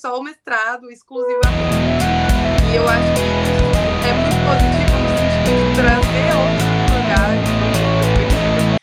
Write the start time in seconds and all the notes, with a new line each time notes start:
1.14 B4
1.43 E1 E2 B2 E3 F#3 G#3 B3 E4 D#5, kick, closed hi-hat
1.71 E1 E3 G#3 B3 E4, closed hi-hat
1.87 E5
2.00 E1 E2 B2 E3 F#3 G#3 B3 E4 F#5, closed hi-hat
2.29 E1 B2 E3 G#3 B3 E4, kick, closed hi-hat
2.45 E5
2.57 E1 E2 B2 E3 D#5, kick, closed hi-hat
2.86 E1 B2 E3 G#3 B3 E4, closed hi-hat
3.15 E1 E2 B2 E3 G#3 B3 E4 G#4 B4, closed hi-hat
3.45 B4, closed hi-hat
3.59 kick
3.72 E1 E2 B2 E3 F#3 G#3 B3 E4 D#5, kick, closed hi-hat
4.01 E1 E3 G#3 B3 E4, closed hi-hat
4.17 E5
4.30 E1 E2 B2 E3 F#3 G#3 B3 E4 F#5, closed hi-hat
4.59 E1 B2 E3 G#3 B3 E4, kick, closed hi-hat
4.74 E5
4.87 E1 E2 B2 E3 D#5, kick, closed hi-hat
5.17 E1 B2 E3 G#3 B3 E4, closed hi-hat
5.45 B1 E2 B2 E3 G#3 B3 E4 G#4 B4, closed hi-hat
5.74 D#4 B4, closed hi-hat
5.88 kick
6.02 A1 A2 E3 A3 C#4 E4 D#5, kick, closed hi-hat
6.30 A1 A3 B3 C#4 E4, closed hi-hat
6.46 E5
6.58 A1 A2 E3 A3 C#4 E4 F#5, closed hi-hat
6.87 A1 E3 A3 B3 C#4 E4, kick, closed hi-hat
7.04 E5
7.16 A1 A2 E3 A3 C#4 D#5, kick, closed hi-hat
7.44 A1 A3 B3 C#4 E4, closed hi-hat
7.48 E3
7.72 A1 A2 E3 A3 C#4 E4 F#4 C#5, closed hi-hat
8.02 C#4 B4, closed hi-hat
8.16 kick
8.29 A1 A2 E3 A3 C#4 E4 D#5, kick, closed hi-hat
8.57 A1 A3 B3 C#4 E4, closed hi-hat
8.74 E5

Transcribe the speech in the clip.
só o mestrado exclusivamente. E eu acho que isso é muito positivo no sentido de trazer outros olhares, outras perspectivas